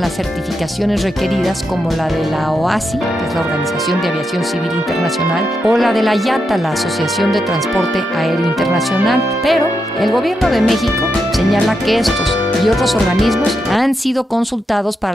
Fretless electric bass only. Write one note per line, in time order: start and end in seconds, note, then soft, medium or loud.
0.00 0.24 F1 medium
0.24 0.63 D2 medium
0.70 1.10 B1 medium
1.16 1.56 C2 medium
1.63 2.02 A#1 medium
2.10 2.49 A1 medium
2.56 2.95 F#1 medium
10.41 10.81 D2 loud
10.88 11.27 C2 medium
11.34 11.73 A1 loud
11.80 12.19 F#1 loud
12.26 12.66 G1 loud
12.73 13.12 B1 medium
13.19 13.58 D2 loud
13.65 13.75 B1 medium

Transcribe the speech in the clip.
las certificaciones requeridas como la de la OASI, que es la Organización de Aviación Civil Internacional, o la de la IATA, la Asociación de Transporte Aéreo Internacional. Pero el gobierno de México señala que estos y otros organismos han sido consultados para